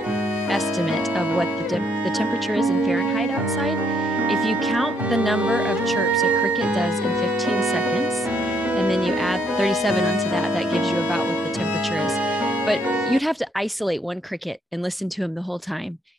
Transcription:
0.04 G#2 F#4 D#5
0.46 C#4 E4 A#4
0.89 A#3 C#4 A#4 C#5
1.31 C#4 A#4
1.72 G#2 D#4 G#4
2.14 C#4 A#4
2.56 A#3 C#4 A#4
2.96 C#4 A#4 C#5
3.35 G2 D#4 A#4
3.77 C#4 G4 A#4
4.18 A#3 C#4 A#4
4.59 C#4 A#4
5.00 G2 G4 A#4
5.40 C#4 A#4
5.80 A#3 C#4 A#4
6.21 C#4 A#4
6.61 G#2 G#4 B4
7.03 B3 F#4 B4
7.45 G#3 B3 B4 D#5
7.85 B3 B4
8.25 D#2 E4 C#5
8.65 B3 B4
9.06 G#3 B3 D#4 B4 D#5
9.47 B3 G#4 B4
9.88 G#2 F#4
10.28 C#4 E4 A#4
10.72 A#3 C#4 A#4 C#5
11.14 C#4 A#4
11.55 G#2 G#4 E5
11.97 C#4 A#4 D#5
12.40 A#3 C#4 A#4 C#5
12.84 C#4 F#4 A#4 B4

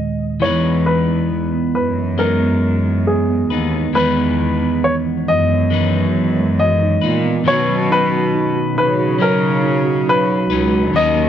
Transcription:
Already playing: D#2 A#2 D#3 D#5
0.00 G#3
0.40 E2 E3 G#3 B3 D#4 E4 C#5
0.45 B4
0.64 B3
0.86 E3 B4
1.08 B3
1.31 E3
1.54 B3
1.75 F#2 E3 B4
1.98 B3
2.18 G#3 B3 D#4 A#4
2.42 B3
2.87 B3
3.07 G#4
3.30 B3
3.50 D#2 B3 D#4 B4
3.73 B3
3.93 E2 D#3 E3 G#3 B3 B4
3.97 D#4 B4
4.17 B3
4.38 E3
4.62 B3
4.83 E3 C#5
5.06 B3
5.28 F#2 E3 D#5
5.51 B3
5.70 E3 G#3 B3 D#4 B4
5.95 B4
6.17 E3
6.39 G#3
6.59 E3 D#5
6.82 D#4
7.01 A#2 E3 D#4 B4
7.26 B3
7.44 B2 D#3 F#3 C#4 C#5
7.48 D#4 B4
7.69 F#3
7.90 D#4 B4
8.12 F#4
8.34 D#4
8.56 F#4
8.76 C#3 D#4 B4
8.99 F#4
9.19 F#3 C#4 D#4 A#4
9.41 F#4
9.62 D#4
9.85 F#4
10.07 D#4 B4
10.30 F#4
10.50 C#2 F#3 C#4 D#4 B4
10.72 F#4
10.93 D#2 D#3 F#3 C#4 D#5
10.98 D#4 A#4
11.15 A#3

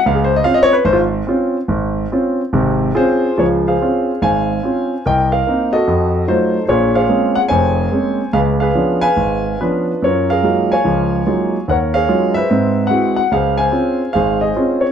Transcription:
0.06 C#2 F5
0.15 G#4
0.24 C5
0.36 D#5
0.44 C4 C#4 F4 F5
0.54 D#5
0.63 C#5
0.73 B4
0.85 G#1 C5
0.93 F4
1.27 C4 C#4 F4
1.68 G#1
2.12 C4 C#4 F4
2.53 G#1 C3
2.95 C4 C#4 F4 G#4 C5
3.37 C#2 F3 F4 G#4 C#5
3.67 G#4 C5 F5
3.82 C4 C#4 F4
4.22 G#1 C5 F5 G#5
4.63 C4 C#4 F4
5.06 C2 A#4 D#5 G5
5.32 A#4 F5
5.47 A#3 C4 D#4
5.73 F#4 A4 D#5
5.87 F2
6.27 F#3 A3 D#4 F4 A4 C5
6.65 F4 G#4 C5 C#5
6.70 A#1 A#2
6.95 G#4 C#5 F5
7.09 G#3 A#3 C4 C#4
7.35 F#5
7.49 F1 F2 C5 C#5 G#5
7.92 G#3 A#3 C4 C#4
8.33 C#2 G#4 B4 F5
8.60 G#4 B4 F5
8.75 F3 B3 C#4 D4
9.01 B4 F5 G#5
9.17 G#1
9.61 F3 B3 C#4 D4 F4 B4
10.02 F#2 F4 A#4 C#5
10.30 G#4 A#4 F5
10.43 F#3 G#3 A#3 D#4 F4
10.72 C#5 F5 G#5
10.85 C#2 F3
11.26 F#3 G#3 A#3 D#4 F4
11.68 D#2 A#4 C#5 F#5
11.94 G#4 C#5 F5
12.08 F#3 G#3 C#4 D#4 F4
12.34 B4 C5 E5
12.50 G#2 C4
12.87 G#3 C4 E4 F#4 F#5
13.16 F#5
13.31 C#2 G#4 C5 F5
13.58 C5 F5 G#5
13.72 C4 C#4 F4
14.13 G#1 G#4 C5 F5
14.41 G#4 C5 D#5
14.56 C4 C#4 F4
14.81 C#5

